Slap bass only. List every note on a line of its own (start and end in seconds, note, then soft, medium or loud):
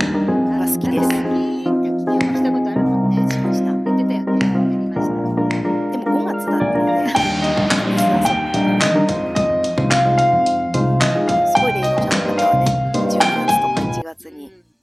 0.01 0.12 D#2 medium
0.28 0.72 F2 medium
0.83 0.94 F2 medium
0.97 1.19 F2 medium
2.21 2.43 F2 medium
2.76 2.98 C2 loud
3.03 3.14 C2 medium
3.17 3.39 C2 medium
4.41 4.63 C2 medium
4.96 5.18 A#1 medium
5.24 5.35 A#1 medium
5.37 5.59 A#1 medium
6.61 6.83 A#1 medium
7.16 7.49 D#2 loud
7.57 8.01 A#1 medium
8.13 8.45 D#2 medium
8.54 8.83 A#1 medium
8.81 9.03 D#3 medium
9.09 9.64 F2 loud
9.78 10.21 C2 medium
10.33 10.66 F2 medium
10.74 11.03 C2 medium
11.02 11.58 F3 medium
11.57 11.89 C2 loud
11.98 12.42 G2 medium
12.53 12.86 C2 medium
12.94 13.22 G2 medium
13.22 13.78 C3 medium
13.77 14.02 B1 loud